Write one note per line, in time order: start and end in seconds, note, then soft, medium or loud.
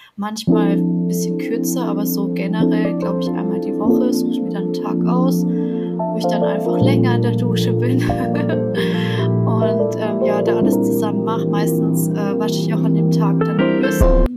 0.47 2.55 F3 medium
0.47 10.59 F3 medium
0.47 2.56 C4 medium
0.47 3.84 C4 medium
0.47 10.59 D4 medium
0.47 2.57 D4 medium
0.47 2.57 E4 medium
0.47 6.79 A4 medium
0.52 2.58 A4 medium
2.60 3.87 F3 soft
2.60 3.85 C4 soft
2.60 3.87 D4 soft
2.60 3.88 E4 soft
2.60 3.88 A4 medium
2.85 3.02 D5 medium
3.02 3.25 A4 medium
3.02 3.26 C5 medium
3.27 3.84 F4 medium
3.27 3.84 A4 medium
3.85 6.78 A#3 medium
3.85 10.59 A#3 medium
3.85 6.79 C4 medium
3.85 3.95 C#4 soft
3.85 5.95 F4 medium
3.90 5.96 A4 medium
3.94 6.82 D4 medium
5.99 6.22 E5 medium
5.99 6.22 A5 medium
6.24 6.40 C5 medium
6.24 6.40 F5 medium
6.42 6.65 A4 medium
6.42 6.64 D5 medium
6.66 6.84 F4 soft
6.66 7.06 A#4 medium
6.81 10.16 A#2 medium
6.81 10.59 A#2 medium
6.81 10.16 G3 medium
6.81 10.17 A#3 medium
6.81 10.17 D4 medium
6.81 9.33 F4 medium
6.81 13.97 G4 medium
6.86 9.34 A4 medium
8.10 8.33 D5 medium
8.10 8.33 F5 medium
8.34 8.51 A#4 medium
8.34 8.51 D5 medium
8.52 8.75 A4 medium
8.52 8.75 C5 medium
8.76 8.93 G4 medium
8.76 8.93 A#4 medium
8.94 9.18 F4 medium
8.94 9.17 A4 medium
9.19 10.42 E4 medium
9.19 10.41 G4 medium
9.62 9.78 A#4 soft
9.62 9.78 E5 medium
9.79 10.19 A4 medium
9.79 10.19 D5 medium
10.22 10.45 G4 medium
10.22 10.44 C5 medium
10.46 10.86 F4 soft
10.46 10.72 A#4 medium
10.61 13.97 E3 medium
10.61 13.54 G3 medium
10.61 13.97 A#3 medium
10.61 13.55 C4 medium
10.61 13.98 C4 medium
10.61 13.55 D4 medium
10.61 13.56 E4 medium
10.66 10.72 A4 medium
10.73 13.60 A#4 medium
13.41 13.58 A4 medium
13.59 14.01 G3 medium
13.59 14.01 C4 soft
13.59 14.02 D4 medium
13.59 14.02 E4 soft
13.59 13.82 G4 medium
13.59 13.82 A#4 medium
13.59 14.00 C5 medium
13.83 14.24 A4 medium
13.83 14.23 C5 medium
14.00 14.26 D1 medium
14.00 14.26 F3 medium
14.00 14.26 A3 medium
14.00 14.26 C4 medium
14.00 14.26 E4 medium
14.00 14.26 F4 medium
14.00 14.26 C5 loud
14.00 14.26 D5 medium
14.00 14.26 A5 medium
14.00 14.26 C6 medium